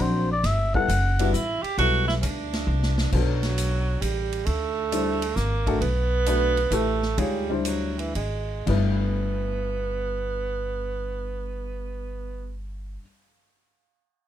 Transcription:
0.00 upright bass A#1, grand piano F#3 C4 D4 F#4, muted trumpet C5
0.31 muted trumpet D5
0.44 upright bass G1, muted trumpet E5, kick, snare, ride
0.74 grand piano G3 B3 E4 A4, muted trumpet F#5, kick
0.88 upright bass F#1, kick, hi-hat pedal, ride
1.19 grand piano G3 B3 E4 F#4, tenor saxophone D4, ride
1.33 upright bass A1, tenor saxophone E4, kick, hi-hat pedal
1.62 tenor saxophone G4, muted upright bass stroke, ride
1.78 upright bass B1, grand piano G3 B3 E4 A4, tenor saxophone F#4, kick, ride
2.08 tenor saxophone E4, snare
2.22 upright bass D2, tenor saxophone D4, kick, hi-hat pedal, ride
2.53 snare, ride
2.67 upright bass C2
2.83 snare
2.98 snare
3.12 upright bass B1, tenor saxophone F#3, grand piano F#3 B3 D4 A4, kick, crash
3.43 snare, ride
3.58 hi-hat pedal, ride
4.01 upright bass A1, tenor saxophone G3, hi-hat pedal, ride
4.32 ride
4.46 upright bass D2, tenor saxophone A3, kick, ride
4.92 grand piano G3 D4 E4 C5, hi-hat pedal, ride
5.22 ride
5.36 upright bass G#1, tenor saxophone A#3, snare, hi-hat pedal
5.66 grand piano A3 D4 F#4 A4, kick, ride
5.81 upright bass B1, tenor saxophone B3, kick, ride
6.26 grand piano A3 D4 F#4 B4, hi-hat pedal, ride
6.57 ride
6.71 upright bass A1, grand piano A3 E4 G4 B4, tenor saxophone A3, hi-hat pedal, ride
7.02 snare
7.18 upright bass D2, tenor saxophone G3, grand piano G#3 D#4 F4 C#5, kick, ride
7.50 grand piano G3 D4 E4 C5
7.65 tenor saxophone F#3, hi-hat pedal, ride
7.99 tenor saxophone E3, ride
8.15 upright bass G#1, tenor saxophone G#3, ride
8.66 upright bass G1, grand piano G2 G3 A3 E4 B4, tenor saxophone B3, kick, crash

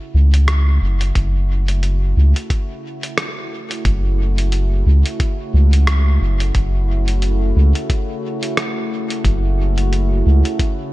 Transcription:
Already playing: ambient pad C#3 A3 E4 F#4
0.14 sub bass C#2
0.34 closed hi-hat
0.48 cross-stick, closed hi-hat
0.82 sub bass F#1
1.01 closed hi-hat
1.15 sub bass F#1, kick, closed hi-hat
1.68 closed hi-hat
1.83 closed hi-hat
2.17 sub bass C#2
2.36 closed hi-hat
2.50 kick, closed hi-hat
3.03 closed hi-hat
3.18 cross-stick, closed hi-hat
3.71 closed hi-hat
3.85 sub bass F#1, kick, closed hi-hat
4.38 closed hi-hat
4.52 closed hi-hat
4.86 sub bass C#2
5.06 closed hi-hat
5.20 kick, closed hi-hat
5.54 sub bass C#2
5.73 closed hi-hat
5.87 cross-stick, closed hi-hat
6.22 sub bass F#1
6.40 closed hi-hat
6.55 sub bass F#1, kick, closed hi-hat
7.08 closed hi-hat
7.22 closed hi-hat
7.56 sub bass C#2
7.75 closed hi-hat
7.90 kick, closed hi-hat
8.43 closed hi-hat
8.57 cross-stick, closed hi-hat
9.10 closed hi-hat
9.25 sub bass F#1, kick, closed hi-hat
9.78 closed hi-hat
9.93 closed hi-hat
10.26 sub bass C#2
10.45 closed hi-hat
10.59 kick, closed hi-hat

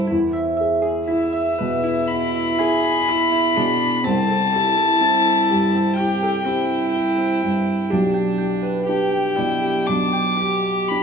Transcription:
Already playing: upright piano C2 G2 E4 G4
0.07 upright piano E2, synth pluck E4
0.33 synth pluck E5
0.57 upright piano G#4, synth pluck E5
0.82 synth pluck G#4
1.07 synth pluck E4, upright piano E4, violin E5
1.33 synth pluck E5
1.58 upright piano B2, synth pluck B4
1.84 synth pluck E4
2.08 cello E4, upright piano E4, violin B5
2.34 synth pluck E5
2.59 synth pluck E4, cello G#4, upright piano G#4
3.08 upright piano E4, cello E4
3.32 synth pluck E4
3.56 upright piano B2, cello D4, synth pluck G#4
4.04 upright piano C2, cello C4, synth pluck C4, violin A5
4.28 synth pluck A4
4.53 cello E4, upright piano G4, synth pluck A4
4.77 synth pluck E4
5.01 synth pluck C4, upright piano E4
5.25 synth pluck A4
5.50 upright piano G2, synth pluck G4
5.74 synth pluck C4
5.96 upright piano E4, cello G4, violin G5
6.23 synth pluck A4
6.46 synth pluck C4, cello E4, upright piano G4
6.92 upright piano E4, violin G5
7.18 synth pluck C4
7.42 upright piano G2, synth pluck E4
7.90 upright piano B1, cello D4, synth pluck G4
8.14 synth pluck G5
8.38 upright piano G4, synth pluck G5
8.62 synth pluck B4
8.87 upright piano D4, synth pluck G4, cello G4, violin G5
9.11 synth pluck G5
9.36 upright piano B2, cello E4, synth pluck D5
9.62 synth pluck G4
9.87 upright piano B1, cello D4, violin D6
10.13 synth pluck G5
10.37 cello G4, synth pluck G4, upright piano G4
10.89 upright piano D4, violin B5

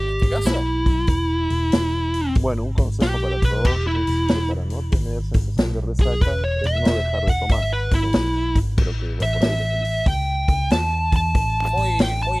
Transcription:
Already playing: picked electric bass G#1, lead electric guitar G4
0.22 picked electric bass G#1, kick, open hi-hat
0.45 picked electric bass B1, lead electric guitar E4, snare, open hi-hat
0.86 picked electric bass B1, kick, open hi-hat
1.07 picked electric bass E1, kick, open hi-hat
1.50 picked electric bass E1, open hi-hat
1.72 picked electric bass E1, snare, open hi-hat
2.14 open hi-hat
2.35 picked electric bass G#1, kick, open hi-hat
2.78 picked electric bass G#1, kick, open hi-hat
3.00 picked electric bass B1, lead electric guitar G4, snare, open hi-hat
3.42 picked electric bass B1, lead electric guitar B4, kick, open hi-hat
3.65 picked electric bass E1, lead electric guitar G4, kick, crash
3.87 lead electric guitar E4
4.07 picked electric bass E1, open hi-hat
4.28 picked electric bass E1, snare, open hi-hat
4.70 open hi-hat
4.92 picked electric bass G#1, kick, open hi-hat
5.34 picked electric bass G#1, kick, open hi-hat
5.57 picked electric bass B1, snare, open hi-hat
5.99 picked electric bass B1, lead electric guitar G#4, kick, open hi-hat
6.21 picked electric bass E1, lead electric guitar B4, kick, open hi-hat
6.44 lead electric guitar C#5
6.64 picked electric bass E1, lead electric guitar E5, open hi-hat
6.85 picked electric bass E1, snare, open hi-hat
7.27 lead electric guitar F#5, kick, open hi-hat
7.49 picked electric bass G#1, lead electric guitar E5, kick, open hi-hat
7.73 lead electric guitar B4
7.91 picked electric bass G#1, lead electric guitar E4, kick, open hi-hat
8.13 picked electric bass B1, snare, open hi-hat
8.55 picked electric bass G#1, kick, open hi-hat
8.78 picked electric bass A1, kick, crash
9.20 picked electric bass A1, lead electric guitar E5, open hi-hat
9.41 picked electric bass A1, snare, open hi-hat
9.85 open hi-hat
10.06 picked electric bass C#2, lead electric guitar G5, kick, open hi-hat
10.48 picked electric bass C#2, kick, open hi-hat
10.70 picked electric bass E2, lead electric guitar A5, snare, open hi-hat
11.12 picked electric bass E2, lead electric guitar A5, kick, open hi-hat
11.35 picked electric bass A1, kick, open hi-hat
11.77 picked electric bass A1, open hi-hat
11.99 picked electric bass A1, lead electric guitar G5, snare, open hi-hat
12.22 lead electric guitar A5

